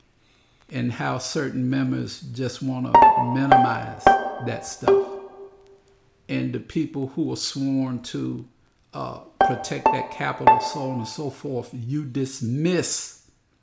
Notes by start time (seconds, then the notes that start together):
Already playing: D5
2.94 A#5
3.02 A5
3.52 G5
4.07 G5
4.88 G4
9.41 G5
9.86 A5
10.47 A5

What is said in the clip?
and how certain members just want to minimize that stuff. And the people who are sworn to uh, protect that capital, so on and so forth, you dismiss